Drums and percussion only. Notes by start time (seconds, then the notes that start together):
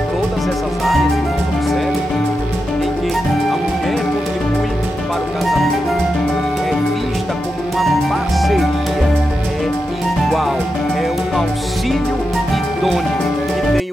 0.08 cowbell, high conga, maracas
0.23 cowbell, high conga, low timbale, low agogo, short guiro, maracas
0.37 cowbell, high conga, short guiro, maracas
0.51 cowbell, high conga, low agogo, long guiro, maracas
0.66 high conga, maracas
0.80 cowbell, high conga, low timbale, low agogo, short guiro, maracas
0.94 cowbell, high conga, low conga, low agogo, short guiro, maracas
1.08 cowbell, high conga, long guiro, maracas
1.24 high conga, low agogo, maracas
1.37 cowbell, high conga, low timbale, low agogo, short guiro, maracas
1.52 cowbell, high conga, short guiro, maracas
1.66 cowbell, high conga, low agogo, long guiro, maracas
1.81 cowbell, high conga, maracas
1.95 cowbell, high conga, low timbale, low agogo, short guiro, maracas
2.09 cowbell, high conga, short guiro, maracas
2.24 cowbell, high conga, low agogo, long guiro, maracas
2.38 cowbell, high conga, maracas
2.52 cowbell, high conga, low timbale, low agogo, short guiro, maracas
2.67 cowbell, short guiro, maracas
2.81 cowbell, low agogo, long guiro, maracas
2.96 high conga, maracas
3.10 cowbell, high conga, low timbale, low agogo, short guiro, maracas
3.24 cowbell, high conga, low conga, low agogo, short guiro, maracas
3.39 cowbell, high conga, long guiro, maracas
3.53 high conga, low agogo, maracas
3.68 cowbell, high conga, low timbale, low agogo, short guiro, maracas
3.82 cowbell, high conga, short guiro, maracas
3.97 cowbell, high conga, low agogo, long guiro, maracas
4.11 cowbell, high conga, maracas
4.26 cowbell, high conga, low timbale, low agogo, short guiro, maracas
4.40 cowbell, high conga, short guiro, maracas
4.54 cowbell, high conga, low agogo, long guiro, maracas
4.69 cowbell, high conga, maracas
4.83 cowbell, high conga, low timbale, low agogo, short guiro, maracas
4.97 cowbell, high conga, short guiro, maracas
5.12 cowbell, high conga, low agogo, long guiro, maracas
5.26 high conga, maracas
5.41 cowbell, high conga, low timbale, low agogo, short guiro, maracas
5.56 cowbell, high conga, low conga, low agogo, short guiro, maracas
5.70 cowbell, high conga, long guiro, maracas
5.85 high conga, low agogo, maracas
5.99 cowbell, high conga, low timbale, low agogo, short guiro, maracas
6.13 cowbell, short guiro, maracas
6.28 cowbell, low agogo, long guiro, maracas
6.43 cowbell, high conga, maracas
6.57 cowbell, high conga, low timbale, low agogo, short guiro, maracas
6.71 cowbell, high conga, short guiro, maracas
6.85 cowbell, high conga, low agogo, long guiro, maracas
7.00 cowbell, high conga, maracas
7.14 cowbell, high conga, low timbale, low agogo, short guiro, maracas
7.28 cowbell, short guiro, maracas
7.43 high conga, low agogo, long guiro, maracas
7.58 high conga, maracas
7.72 high conga, low timbale, low agogo, short guiro, maracas
7.86 high conga, low conga, low agogo, short guiro, maracas
8.01 high conga, low conga, long guiro, maracas
8.15 high conga, low agogo, maracas
8.29 high conga, low timbale, low agogo, short guiro, maracas
8.44 high conga, short guiro, maracas
8.58 high conga, low agogo, long guiro, maracas
8.73 high conga, maracas
8.86 high conga, low timbale, low agogo, short guiro, maracas
9.01 short guiro, maracas
9.15 high conga, low agogo, long guiro, maracas
9.30 high conga, maracas
9.43 high conga, low timbale, low agogo, short guiro, maracas
9.59 short guiro, maracas
9.73 high conga, low agogo, long guiro, maracas
9.88 high conga, maracas
10.02 high conga, low timbale, low agogo, short guiro, maracas
10.16 high conga, low conga, low agogo, short guiro, maracas
10.31 high conga, long guiro, maracas
10.45 high conga, low agogo, maracas
10.59 high conga, low timbale, low agogo, short guiro, maracas
10.74 short guiro, maracas
10.89 high conga, low agogo, long guiro, maracas
11.03 high conga, maracas
11.18 high conga, low timbale, low agogo, short guiro, maracas
11.33 high conga, short guiro, maracas
11.46 high conga, low agogo, long guiro, maracas
11.61 high conga, maracas
11.75 high conga, low timbale, low agogo, short guiro, maracas
11.90 short guiro, maracas
12.05 cowbell, high conga, low agogo, long guiro, maracas
12.19 high conga, maracas
12.33 cowbell, high conga, low timbale, low agogo, short guiro, maracas
12.47 cowbell, high conga, low conga, low agogo, short guiro, maracas
12.62 cowbell, high conga, long guiro, maracas
12.76 high conga, low agogo, maracas
12.90 cowbell, high conga, low timbale, low agogo, short guiro, maracas
13.05 cowbell, high conga, short guiro, maracas
13.19 cowbell, high conga, low agogo, long guiro, maracas
13.34 cowbell, high conga, maracas
13.48 cowbell, high conga, low timbale, low agogo, short guiro, maracas
13.63 cowbell, short guiro, maracas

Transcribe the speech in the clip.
todas essas áreas, irmãos, observem, em que a mulher contribui para o casamento, é vista como uma parceria, é igual, é um auxílio idôneo, e tem